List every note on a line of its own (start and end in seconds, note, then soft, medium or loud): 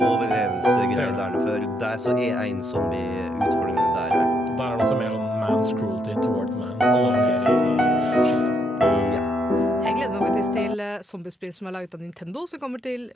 0.00 0.61 C3 medium
0.00 0.66 C4 soft
0.00 0.65 E4 soft
0.00 0.63 B4 soft
0.00 0.66 C5 medium
0.00 0.28 G5 medium
0.31 0.66 F#5 medium
0.64 1.99 B2 medium
0.64 2.00 B4 medium
0.64 2.08 G5 medium
1.34 2.02 B3 soft
1.34 2.02 E4 soft
1.34 2.02 G4 soft
2.05 2.73 B2 medium
2.05 2.72 F#4 soft
2.05 2.55 D#5 medium
2.75 4.78 E2 medium
3.41 4.12 B3 soft
3.41 3.78 G5 medium
3.46 4.12 E4 soft
3.46 4.12 G4 soft
3.77 4.14 A5 medium
4.11 4.80 B3 soft
4.11 4.80 E4 soft
4.11 4.80 G4 soft
4.11 4.83 G5 medium
4.80 6.77 A2 medium
4.80 6.11 C5 soft
4.80 6.10 E5 medium
5.48 6.13 A3 soft
5.48 6.13 C4 soft
5.48 6.13 A4 soft
6.16 6.80 B3 soft
6.16 6.80 C4 soft
6.16 6.80 A4 soft
6.81 8.77 B2 medium
6.81 7.13 D#5 medium
6.81 7.15 F#5 medium
7.14 7.48 D#5 medium
7.46 8.12 D#3 soft
7.46 8.12 B3 soft
7.46 8.12 F#4 medium
7.46 7.81 E5 medium
7.79 8.14 F#5 medium
8.12 8.80 B3 soft
8.12 8.80 D#4 soft
8.12 8.80 F#4 medium
8.12 8.77 D#5 medium
8.81 10.75 E2 medium
8.81 10.16 G4 medium
8.81 10.15 E5 medium
9.50 10.18 G3 soft
9.50 10.18 B3 soft
9.50 10.18 E4 soft
9.85 10.18 A5 medium
10.20 10.75 G3 soft
10.20 10.75 B3 soft
10.20 10.75 E4 soft
10.20 10.54 G5 medium
10.57 10.75 E5 soft